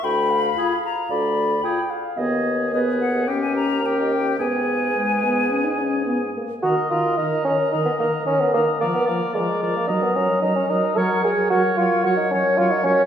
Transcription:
<<
  \new Staff \with { instrumentName = "Flute" } { \time 4/4 \key gis \minor \tempo 4 = 111 b''4. ais''8 b''4. r8 | r4 dis''8 fis''8 g''16 gis''16 ais''8 g''16 dis''16 g''8 | gis''2.~ gis''8 r8 | \key ees \minor bes''8 bes''8 bes''8 bes''8 bes''8 bes''8 bes''8 bes''8 |
bes''8 bes''8 bes''8 bes''8 bes''8 bes''8 bes''8 bes''8 | ges''8 ges''8 ges''8 ges''8 ges''8 ges''8 ges''8 ges''8 | }
  \new Staff \with { instrumentName = "Oboe" } { \time 4/4 \key gis \minor r4 aes'4 r4 aes'4 | gis'4 gis'4 g'4 g'4 | gis'2.~ gis'8 r8 | \key ees \minor ees''8 ees''8 ees''8 ees''8 ees''8 ees''8 ees''8 ees''8 |
d''8 d''8 d''8 d''8 ees''8 ees''8 ees''8 ees''8 | des''8 des''8 des''8 des''8 des''8 des''8 des''8 des''8 | }
  \new Staff \with { instrumentName = "Clarinet" } { \time 4/4 \key gis \minor g''8 f''4. d''4 g''8 f''8 | dis''8 r8 b'4 ais'2 | b'2.~ b'8 r8 | \key ees \minor bes'8 bes'8 bes'8 bes'8 bes'8 bes'8 bes'8 bes'8 |
bes'8 bes'8 bes'8 bes'8 bes'8 bes'8 bes'8 bes'8 | bes'8 bes'8 bes'8 bes'8 bes'8 bes'8 bes'8 bes'8 | }
  \new Staff \with { instrumentName = "Bassoon" } { \time 4/4 \key gis \minor d,4 r4 d,4 r4 | dis,1 | gis,2.~ gis,8 r8 | \key ees \minor ges'8 f'8 ees'8 des'8 ees'16 ces'16 bes8 des'16 ces'16 bes8 |
bes16 ces'16 bes8 aes8. bes16 ees'16 ces'16 des'8 ees'16 des'16 ees'8 | bes'8 aes'8 ges'8 f'8 ges'16 ees'16 des'8 f'16 ees'16 des'8 | }
  \new Staff \with { instrumentName = "French horn" } { \clef bass \time 4/4 \key gis \minor r4 f'4 r4 f'4 | b4 b4 cis'4 cis'4 | b4 gis8 b8 cis'16 dis'16 cis'8 b8 ais8 | \key ees \minor ees8 ees8 ees8 ees8 ees8 ees8 ees8 ees8 |
f8 f8 f8 f8 ges8 ges8 ges8 ges8 | ges8 ges8 ges8 ges8 ges8 ges8 ges8 ges8 | }
>>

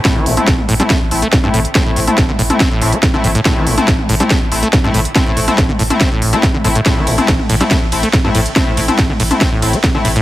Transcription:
<<
  \new Staff \with { instrumentName = "Analog polysynth" } { \time 4/4 \key a \minor \tempo 4 = 141 <a c' e'>8. <a c' e'>16 r8. <a c' e'>8 r16 <a c' e'>16 r8 <a c' e'>8 r16 | <a c' e'>8. <a c' e'>16 r8. <a c' e'>8 r16 <a c' e'>16 r8 <a c' e'>8 r16 | <a c' e'>8. <a c' e'>16 r8. <a c' e'>8 r16 <a c' e'>16 r8 <a c' e'>8 r16 | <a c' e'>8. <a c' e'>16 r8. <a c' e'>8 r8 <a c' e'>16 r8 <a c' e'>16 r16 |
<a c' e'>8. <a c' e'>16 r8. <a c' e'>8 r16 <a c' e'>16 r8 <a c' e'>8 r16 | <a c' e'>8. <a c' e'>16 r8. <a c' e'>8 r16 <a c' e'>16 r8 <a c' e'>8 r16 | }
  \new Staff \with { instrumentName = "Acid bass" } { \clef bass \time 4/4 \key a \minor a,16 e16 a,16 r16 a,16 r16 a,16 g16 a16 r8 a16 a,16 g,16 a,16 r16 | c'16 a,16 a,16 r16 a,16 d16 a,16 r16 c'16 a,8 c'16 a,16 d16 a,16 a,16 | a,16 e16 a,16 r16 a,16 r16 a,16 g16 a16 r8 a16 a,16 g,16 a,16 r16 | c'16 a,16 a,16 r16 a,16 d16 a,16 r16 c'16 a,8 c'16 a,16 d16 a,16 a,16 |
a,16 e16 a,16 r16 a,16 r16 a,16 g16 a16 r8 a16 a,16 g,16 a,16 r16 | c'16 a,16 a,16 r16 a,16 d16 a,16 r16 c'16 a,8 c'16 a,16 d16 a,16 a,16 | }
  \new Staff \with { instrumentName = "Sub bass" } { \clef bass \time 4/4 \key a \minor r16 a,,16 a,,16 r16 a,,16 a,,16 a,,16 r8 a,,16 a,,16 r8 a,,16 a,,16 r16 | r16 a,,16 a,,16 r16 a,,16 a,,16 a,,16 r8 a,,16 a,,16 r8 a,,16 a,,16 r16 | r16 a,,16 a,,16 r16 a,,16 a,,16 a,,16 r8 a,,16 a,,16 r8 a,,16 a,,16 r16 | r16 a,,16 a,,16 r16 a,,16 a,,16 a,,16 r8 a,,16 a,,16 r8 a,,16 a,,16 r16 |
r16 a,,16 a,,16 r16 a,,16 a,,16 a,,16 r8 a,,16 a,,16 r8 a,,16 a,,16 r16 | r16 a,,16 a,,16 r16 a,,16 a,,16 a,,16 r8 a,,16 a,,16 r8 a,,16 a,,16 r16 | }
  \new DrumStaff \with { instrumentName = "Drums" } \drummode { \time 4/4 <hh bd sn>8 hho16 <hh toml>16 <hh bd sn>16 toml16 hho16 <hh toml>16 <hh bd sn>8 hho16 hh16 <hh bd sn>16 toml16 hho16 hh16 | <hh bd sn>8 hho16 <hh toml>16 <hh bd sn>16 toml16 hho16 <hh toml>16 <hh bd sn>8 hho16 hh16 <hh bd sn>16 toml16 hho16 hh16 | <hh bd sn>8 hho16 <hh toml>16 <hh bd sn>16 toml16 hho16 <hh toml>16 <hh bd sn>8 hho16 hh16 <hh bd sn>16 toml16 hho16 hh16 | <hh bd sn>8 hho16 <hh toml>16 <hh bd sn>16 toml16 hho16 <hh toml>16 <hh bd sn>8 hho16 hh16 <hh bd sn>16 toml16 hho16 hh16 |
<hh bd cymr sn>8 <hho cymr>16 <hh toml>16 <hh bd cymr sn>16 toml16 <hho cymr>16 <hh toml>16 <hh bd cymr sn>8 <hho cymr>16 hh16 <hh bd cymr sn>16 toml16 <hho cymr>16 hh16 | <hh bd cymr sn>8 <hho cymr>16 <hh toml>16 <hh bd cymr sn>16 toml16 <hho cymr>16 <hh toml>16 <hh bd cymr sn>8 <hho cymr>16 hh16 <hh bd cymr sn>16 toml16 <hho cymr>16 hh16 | }
>>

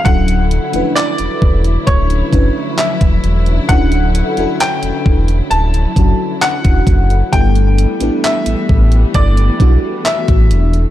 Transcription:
<<
  \new Staff \with { instrumentName = "Grand piano" } { \time 4/4 \key d \major \tempo 4 = 66 fis''4 d''4 cis''4 e''4 | fis''4 g''4 a''4 fis''4 | g''4 e''4 d''4 e''4 | }
  \new Staff \with { instrumentName = "FM electric piano" } { \time 4/4 \key d \major <fis cis' d' e' a'>8 r16 <f fis a d' e' b'>4 r8. <fis cis' d' e' b'>4 r8 | <fis cis' d' e' a'>8 r16 <fis cis' d' e' a'>4 r8. <fis cis' d' e' fis'>4 r8 | <g b d' e' a'>8 r16 <g b d' e' a'>4 r8. <g b d' e' fis'>4 r8 | }
  \new Staff \with { instrumentName = "String section" } { \clef bass \time 4/4 \key d \major <d fis e'>1~ | <d fis e'>1 | <e g a b>1 | }
  \new Staff \with { instrumentName = "Sub bass" } { \clef bass \time 4/4 \key d \major d,,8. e,,16 r16 e,,16 e,,8 d,,8 fis,,16 r8 e,,16 e,,8 | d,,8. e,,16 r16 e,,16 e,,8 d,,8 fis,,16 r8 e,,16 fis,,8 | g,,8. a,,16 r16 a,,16 a,,8 g,,8 b,,16 r8 a,,16 e,,8 | }
  \new DrumStaff \with { instrumentName = "Drums" } \drummode { \time 4/4 <hh bd>16 hh16 hh16 hh16 <hc hh>16 hh16 bd16 hh16 <hh bd>16 hh16 <hh bd>8 <hc hh>16 <hh bd>16 hh16 hh16 | <hh bd>16 hh16 hh16 hh16 <hc hh>16 hh16 bd16 hh16 hh16 hh16 <hh bd>8 <hc hh>16 <hh bd>16 <hh bd>16 hh16 | <hh bd>16 hh16 hh16 hh16 <hc hh>16 hh16 bd16 hh16 <hh bd>16 hh16 <hh bd>8 <hc hh>16 <hh bd>16 hh16 hh16 | }
>>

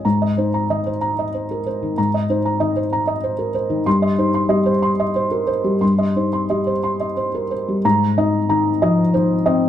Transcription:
<<
  \new Staff \with { instrumentName = "Felt piano" } { \time 6/8 \key aes \major \tempo 4. = 62 << { bes''8 r2 r8 | r2. | c'''8 r2 r8 | r2. |
bes''4 r2 | } \\ { r16 ees''16 c''16 bes''16 ees''16 c''16 bes''16 ees''16 c''16 bes'16 c''16 ees16 | bes''16 ees''16 c''16 bes''16 ees''16 c''16 bes''16 ees''16 c''16 bes'16 c''16 ees16 | r16 ees''16 c''16 c'''16 ees''16 c''16 c'''16 ees''16 c''16 bes'16 c''16 g16 | c'''16 ees''16 c''16 c'''16 ees''16 c''16 c'''16 ees''16 c''16 bes'16 c''16 g16 |
r8 ees''8 bes''8 ees''8 c''8 ees''8 | } >> }
  \new Staff \with { instrumentName = "Felt piano" } { \clef bass \time 6/8 \key aes \major aes,8 ees'8 ees4 r4 | aes,8 ees'8 ees4 r4 | g,8 ees'8 g4 r4 | g,8 ees'8 g4 r4 |
aes,8 ees'8 ees8 f8 ees8 c'8 | }
>>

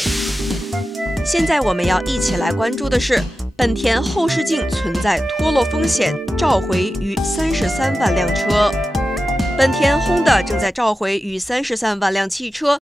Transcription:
<<
  \new Staff \with { instrumentName = "Grand piano" } { \time 4/4 \key g \mixolydian \tempo 4 = 135 r1 | r1 | r1 | r1 |
g''8 r16 d''8. r8 e''8 d''16 r8. e''16 r16 | g''8 r16 f''16 r16 e''16 r16 d''16 e''8 d''16 r8. c''16 r16 | }
  \new Staff \with { instrumentName = "Flute" } { \time 4/4 \key g \mixolydian r4. f''8 e''8 d''8 e''8 d''8 | b'2 r2 | r4. e''8 d''8 c''8 c''8 d''8~ | d''4. d''8 a'4. r8 |
r4 f''8 e''8 d''8 e''8. d''8. | c''8 f''8 f''8 a''4. g''8 f''8 | }
  \new Staff \with { instrumentName = "Tine electric piano" } { \time 4/4 \key g \mixolydian <a b d' g'>8 r16 <a b d' g'>16 r16 <a b d' g'>4~ <a b d' g'>16 r4. | <a b d' g'>8 r16 <a b d' g'>16 r16 <a b d' g'>4~ <a b d' g'>16 r4. | <g c' e' g'>8 r16 <g c' e' g'>16 r16 <g c' e' g'>4~ <g c' e' g'>16 r4. | <a d' f' a'>8 r16 <a d' f' a'>16 r16 <a d' f' a'>8. <a c' f' g'>4. r8 |
<g b d' g'>8 r16 <g b d' e'>4~ <g b d' e'>16 r8 <g b d' g'>4 r8 | <a c' f' a'>8 r16 <a c' f' c''>4~ <a c' f' c''>16 r8 <a c' f' b'>4 r8 | }
  \new Staff \with { instrumentName = "Analog synth pad" } { \time 4/4 \key g \mixolydian r1 | r1 | r1 | r1 |
<d b g'>1 | <c a f'>1 | }
  \new Staff \with { instrumentName = "Analog synth bass" } { \clef bass \time 4/4 \key g \mixolydian g,,16 r16 g,,16 g,,16 g,,16 r16 g,16 r8 g,,16 g,,16 r16 g,,16 r16 f,,16 r16 | g,,16 r16 g,,16 g,,16 g,,16 r16 g,16 r8 g,,16 g,,16 r16 g,,16 r16 b,,16 r16 | c,16 r16 c,16 c,16 c,16 r16 c16 r8 c,16 c,16 r16 c,16 r16 c,16 r16 | d,16 r16 d,16 d,16 d,16 r16 d16 r16 f,16 f,16 f,16 r16 f,16 r16 f,,16 r16 |
g,,16 r16 g,,16 g,,16 g,,16 r16 g,16 r8 g,,16 g,,16 r16 g,,16 r16 g,,16 r16 | f,,16 r16 f,,16 f,,16 f,,16 r16 f,16 r8 f,,16 f,,16 r16 f,,16 r16 c,16 r16 | }
  \new DrumStaff \with { instrumentName = "Drums" } \drummode { \time 4/4 <hh bd>8 hh8 <hh sn>8 hh8 hh8 <hh bd>8 <hh sn>8 hh8 | <hh bd>8 hh8 <hh sn>8 hh8 hh8 <hh bd>8 <hh sn>8 hh8 | <hh bd>8 hh8 <hh sn>8 hh8 hh8 <hh bd>8 <hh sn>8 hh8 | <hh bd>8 hh8 <hh sn>8 hh8 <hh bd>8 <hh bd>8 <hh sn>8 hh8 |
<cymc hh bd>8 hh16 hh16 <hh bd sn>8 hh16 hh16 <hh bd>8 hh16 hh16 <hh bd sn>8 hh16 hh16 | <hh bd>8 hh16 hh16 <hh bd sn>8 hh16 hh16 <hh bd>8 hh16 hh16 <hh bd sn>8 hh16 hh16 | }
>>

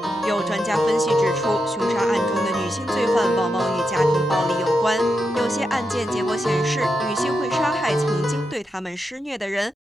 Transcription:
<<
  \new Staff \with { instrumentName = "Harpsichord" } { \time 4/4 \key aes \major \tempo 4 = 84 << { ees''16 des''8 c''16 bes'8 bes'16 c''8. aes'16 bes'16 c''16 des''16 ees''8 | \key c \minor aes'16 bes'16 c''8 aes'16 c''16 bes'16 c''16 d''16 c''16 bes'8 aes'16 g'16 b'8~ | b'16 aes'8 g'16 f'8 f'16 g'8. ees'16 f'16 g'16 gis'16 b'8 | } \\ { ees'2 ees'2 | f'2 ees'2 | d'2 f'2 | } >> }
  \new Staff \with { instrumentName = "Harpsichord" } { \clef bass \time 4/4 \key aes \major g8 f8 ees8 des8 c8 bes,8 aes,8 g,8 | \key c \minor aes,8 bes,8 c8 d8 c4 bes,8 aes,8 | g,8 b,8 d8 c8 b,8 c8 d4 | }
>>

